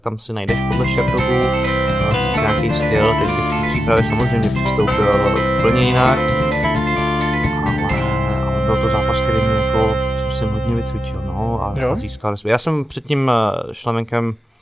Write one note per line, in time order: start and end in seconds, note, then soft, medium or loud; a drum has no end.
0.48 1.37 C2 loud
0.48 1.18 C3 medium
0.48 0.94 G3 medium
0.48 2.32 C4 medium
0.48 0.71 E4 medium
0.48 0.71 G4 medium
0.48 maracas medium
0.72 1.40 E4 medium
0.72 0.83 B4 medium
0.72 high conga medium
0.72 maracas medium
0.84 1.06 C5 medium
0.84 high conga medium
0.95 1.61 G3 medium
0.95 1.18 G3 medium
0.95 maracas medium
1.08 1.18 B4 medium
1.08 high conga medium
1.16 2.31 E3 medium
1.16 1.62 C4 medium
1.16 1.30 A4 medium
1.16 low conga medium
1.16 maracas medium
1.30 1.52 G4 medium
1.41 2.31 C2 medium
1.41 2.34 E4 medium
1.41 maracas medium
1.53 1.64 A4 medium
1.63 2.33 G3 medium
1.63 1.87 B4 medium
1.63 maracas medium
1.67 2.09 C4 medium
1.87 2.31 G2 medium
1.87 1.99 C5 medium
1.87 high conga medium
1.87 maracas medium
2.01 2.11 D5 medium
2.01 high conga medium
2.11 2.34 B3 medium
2.11 2.33 C5 medium
2.11 low conga medium
2.11 maracas medium
2.24 maracas soft
2.32 3.23 D2 loud
2.32 4.19 D3 medium
2.32 2.80 D4 medium
2.32 2.56 F4 medium
2.32 2.46 A4 medium
2.32 maracas medium
2.37 2.47 A3 medium
2.47 2.58 C4 medium
2.47 2.69 B4 medium
2.57 4.17 F4 medium
2.57 high conga medium
2.57 maracas medium
2.69 2.78 D4 medium
2.69 2.80 C5 medium
2.69 high conga medium
2.79 3.03 D4 medium
2.79 3.28 D4 medium
2.79 2.93 B4 medium
2.79 maracas medium
2.94 3.16 A4 medium
2.94 high conga medium
3.02 4.17 A3 medium
3.02 3.25 E4 medium
3.02 maracas medium
3.18 3.28 C5 medium
3.24 4.15 D2 loud
3.24 3.72 F4 loud
3.24 maracas medium
3.29 3.41 B3 medium
3.29 3.50 D5 medium
3.41 3.51 D4 soft
3.50 4.18 D4 medium
3.50 3.63 A4 medium
3.50 maracas medium
3.63 3.73 B4 medium
3.74 4.18 A2 medium
3.74 3.96 A4 medium
3.74 high conga medium
3.74 maracas medium
3.87 high conga medium
3.96 4.08 G4 medium
3.96 low conga medium
3.96 maracas medium
4.08 4.20 A4 medium
4.08 maracas soft
4.19 5.08 C2 loud
4.19 4.89 C3 medium
4.19 4.64 G3 medium
4.19 6.02 C4 medium
4.19 4.42 E4 medium
4.19 4.42 G4 medium
4.19 maracas medium
4.43 5.12 E4 medium
4.43 high conga medium
4.43 maracas loud
4.56 4.78 C5 medium
4.56 high conga medium
4.65 4.76 G3 medium
4.65 5.35 G3 medium
4.65 maracas medium
4.78 4.89 B4 medium
4.78 high conga medium
4.87 6.02 E3 medium
4.87 5.31 C4 medium
4.87 5.01 A4 medium
4.87 low conga medium
4.87 maracas medium
5.03 5.24 G4 medium
5.12 6.01 C2 loud
5.12 6.06 E4 medium
5.12 maracas medium
5.26 5.36 A4 medium
5.35 5.83 C4 medium
5.35 5.58 B4 medium
5.35 muted nylon-string guitar stroke medium
5.35 maracas medium
5.58 6.02 G2 medium
5.58 5.70 C5 medium
5.58 high conga medium
5.58 maracas medium
5.70 5.82 D5 medium
5.70 high conga medium
5.81 6.06 B3 medium
5.81 6.04 C5 medium
5.81 low conga medium
5.81 maracas medium
6.04 6.93 D2 loud
6.04 7.41 D3 medium
6.04 6.18 A3 medium
6.04 6.51 D4 medium
6.04 6.28 F4 medium
6.04 6.17 A4 medium
6.04 maracas medium
6.17 6.52 C4 medium
6.17 6.39 B4 medium
6.28 7.88 F4 medium
6.28 low conga medium
6.28 maracas medium
6.40 6.51 C5 medium
6.40 high conga medium
6.51 6.63 D4 medium
6.51 6.96 D4 medium
6.51 6.63 B4 medium
6.51 maracas medium
6.63 6.74 E4 medium
6.63 6.85 A4 medium
6.63 high conga medium
6.74 7.87 A3 medium
6.74 7.63 F4 loud
6.74 low conga medium
6.74 maracas medium
6.87 6.96 C5 medium
6.87 maracas soft
6.96 7.86 D2 loud
6.96 7.18 D4 medium
6.96 7.19 D5 medium
6.96 maracas medium
7.20 7.87 D4 medium
7.20 7.32 A4 medium
7.20 maracas medium
7.33 7.43 B4 medium
7.33 maracas soft
7.41 7.63 E3 medium
7.41 7.65 A4 medium
7.41 high conga medium
7.41 low conga medium
7.41 maracas medium
7.63 7.88 D3 medium
7.63 7.78 G4 medium
7.63 maracas medium
7.68 low conga medium
7.78 7.89 A4 medium
7.78 maracas soft
7.88 12.14 C2 medium
7.88 12.15 C3 medium
7.88 12.17 E3 medium
7.88 12.14 C4 medium
7.88 7.96 C5 medium
7.88 high conga medium
7.88 maracas medium
7.92 12.20 G3 medium
7.92 12.21 C4 medium
7.92 12.24 E4 medium
7.92 12.17 E5 medium
7.97 8.01 G5 medium
8.02 12.25 C6 medium